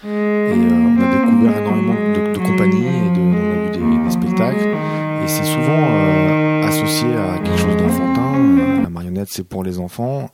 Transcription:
0.05 0.49 G#3 medium
0.51 0.99 A#3 medium
0.99 1.22 C4 medium
1.23 1.46 A#3 medium
1.46 1.69 G#3 medium
1.69 1.93 F#3 medium
1.91 2.38 G#3 medium
2.39 2.83 F#3 medium
2.85 3.30 F3 medium
3.32 3.80 G#3 medium
3.81 4.04 D#2 medium
4.06 4.28 F3 medium
4.28 4.50 F#3 medium
4.52 4.73 G#3 medium
4.73 7.43 D#3 medium
7.42 7.85 F2 medium
7.42 7.87 G#3 medium
7.88 8.34 C4 medium
8.33 8.56 C#4 medium
8.57 8.80 C4 medium
8.78 8.84 A#3 medium

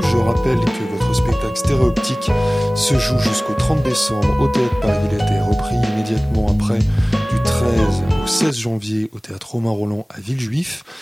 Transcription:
0.01 0.28 F#1 medium
0.01 2.23 F#3 medium
0.01 2.24 E4 medium
0.01 2.25 A4 medium
0.01 0.69 B4 medium
0.01 2.25 F#5 medium
0.01 2.24 G#5 medium
0.01 closed hi-hat medium
0.35 kick medium
0.35 closed hi-hat medium
0.54 0.64 A1 medium
0.67 1.00 A4 medium
0.67 snare loud
0.67 closed hi-hat medium
1.00 1.25 B1 medium
1.00 1.32 B4 medium
1.00 closed hi-hat medium
1.18 kick medium
1.18 closed hi-hat soft
1.31 1.97 C#5 medium
1.31 kick medium
1.31 closed hi-hat medium
1.51 muted fingered electric bass stroke soft
1.64 1.90 A1 medium
1.64 kick medium
1.64 closed hi-hat medium
1.82 kick medium
1.96 2.29 C#5 loud
1.96 snare loud
1.96 closed hi-hat medium
2.27 2.80 G#1 medium
2.27 4.82 G#3 medium
2.27 4.82 G#4 medium
2.27 2.36 A4 medium
2.27 2.95 B4 medium
2.27 4.83 D#5 medium
2.27 4.83 F#5 medium
2.27 kick loud
2.27 open hi-hat medium
2.35 4.86 B4 medium
2.61 closed hi-hat medium
2.93 3.26 D#5 medium
2.93 kick medium
2.93 closed hi-hat medium
3.12 3.23 G#1 medium
3.26 3.85 C#5 medium
3.26 snare loud
3.26 closed hi-hat medium
3.58 3.83 B1 medium
3.58 kick medium
3.58 snare soft
3.58 closed hi-hat medium
3.77 closed hi-hat soft
3.85 3.90 C5 medium
3.90 4.23 C#5 loud
3.90 closed hi-hat medium
4.09 muted fingered electric bass stroke soft
4.22 4.48 C#2 loud
4.22 4.82 B4 medium
4.22 kick medium
4.22 closed hi-hat medium
4.55 snare loud
4.55 closed hi-hat medium
4.72 kick loud
4.82 7.40 G#3 medium
4.82 4.87 E5 medium
4.86 5.13 F#1 medium
4.86 7.40 G#4 medium
4.86 7.41 B4 medium
4.86 4.97 D#5 medium
4.86 7.41 D#5 medium
4.86 7.42 G#5 medium
4.86 open hi-hat medium
5.19 5.45 G#1 medium
5.19 7.09 F#5 loud
5.19 closed hi-hat medium
5.51 kick medium
5.51 closed hi-hat medium
5.70 5.81 B1 medium
5.83 snare loud
5.83 closed hi-hat medium
6.03 snare soft
6.16 6.41 C#2 medium
6.16 closed hi-hat medium
6.35 kick medium
6.35 closed hi-hat soft
6.48 6.83 G#2 loud
6.48 kick medium
6.48 closed hi-hat medium
6.81 7.21 G#1 medium
6.81 kick medium
6.81 closed hi-hat medium
6.98 kick loud
7.13 7.78 C#5 medium
7.13 snare loud
7.13 closed hi-hat medium
7.31 7.42 B1 medium
7.45 7.70 E1 medium
7.45 7.77 G#3 medium
7.45 7.77 G#4 medium
7.45 7.77 B4 medium
7.45 7.77 D#5 medium
7.45 7.76 G#5 medium
7.45 closed hi-hat medium
7.76 8.17 F#1 loud
7.76 8.51 E3 medium
7.76 8.51 F#3 medium
7.76 8.51 A3 medium
7.76 8.51 C#4 medium
7.76 8.51 E4 medium
7.76 8.51 F#4 medium
7.76 7.87 B4 medium
7.76 7.85 E5 medium
7.76 8.51 G#5 medium
7.76 kick medium
7.76 closed hi-hat medium
7.86 8.51 F#5 medium
8.09 8.51 A4 medium
8.09 kick medium
8.09 closed hi-hat medium
8.41 snare loud
8.41 closed hi-hat medium

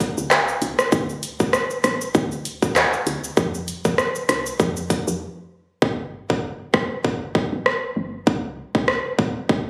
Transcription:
0.00 kick medium
0.00 closed hi-hat medium
0.00 shaker medium
0.18 0.41 D2 medium
0.18 shaker medium
0.31 cross-stick loud
0.31 clap loud
0.31 shaker medium
0.48 shaker medium
0.62 0.75 C2 medium
0.62 closed hi-hat medium
0.62 shaker medium
0.79 cross-stick loud
0.79 shaker medium
0.92 1.28 D2 loud
0.92 kick loud
0.92 shaker medium
1.09 shaker medium
1.23 closed hi-hat medium
1.23 shaker medium
1.40 1.50 D2 medium
1.40 kick medium
1.40 shaker medium
1.53 cross-stick loud
1.53 shaker medium
1.70 shaker medium
1.84 2.07 A1 loud
1.84 cross-stick medium
1.84 closed hi-hat medium
1.84 shaker medium
2.01 shaker medium
2.15 2.51 D2 loud
2.15 kick loud
2.15 shaker medium
2.32 shaker medium
2.45 closed hi-hat medium
2.45 shaker medium
2.62 2.85 D#2 medium
2.62 kick medium
2.62 shaker medium
2.76 cross-stick loud
2.76 clap loud
2.76 shaker medium
2.93 shaker medium
3.07 3.19 D2 medium
3.07 closed hi-hat medium
3.07 shaker medium
3.24 shaker medium
3.37 3.73 F2 loud
3.37 kick loud
3.37 shaker medium
3.54 shaker medium
3.68 closed hi-hat medium
3.68 shaker medium
3.85 3.95 F2 medium
3.85 kick medium
3.85 shaker medium
3.98 cross-stick loud
3.98 shaker medium
4.15 shaker medium
4.29 4.52 C2 medium
4.29 cross-stick medium
4.29 closed hi-hat medium
4.29 shaker medium
4.46 shaker medium
4.60 4.96 F2 loud
4.60 kick loud
4.60 shaker medium
4.77 shaker medium
4.90 kick medium
4.90 closed hi-hat medium
4.90 shaker medium
5.07 5.18 F2 medium
5.07 shaker medium
5.82 6.18 G1 loud
5.82 kick loud
6.30 6.53 G1 medium
6.30 kick medium
6.74 6.87 F1 medium
6.74 kick loud
6.74 cross-stick medium
7.05 7.40 G1 loud
7.05 kick loud
7.35 kick medium
7.52 7.85 A1 medium
7.66 cross-stick medium
7.96 8.19 G1 medium
8.27 8.63 C2 loud
8.27 kick loud
8.75 8.98 C2 loud
8.75 kick medium
8.88 cross-stick loud
9.19 9.32 A#1 loud
9.19 kick loud
9.49 9.70 C2 loud
9.49 kick loud

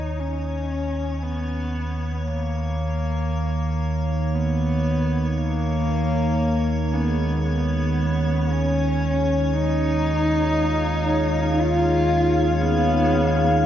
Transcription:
0.00 13.66 D#2 medium
0.00 13.66 D#3 medium
0.00 0.21 D#4 medium
0.00 13.66 C#5 medium
0.20 1.24 C#4 medium
1.23 2.28 B3 medium
2.27 4.36 A#3 medium
4.34 5.39 B3 medium
5.38 6.93 A#3 medium
5.43 13.66 D#4 medium
6.86 13.66 G#4 medium
6.91 7.45 B3 medium
6.91 6.95 C#4 medium
7.46 8.52 B3 medium
7.93 13.66 C#5 medium
8.51 9.55 C#4 medium
9.53 11.61 D#4 loud
10.29 13.66 F5 medium
11.60 12.63 F4 medium
12.61 13.65 B3 medium

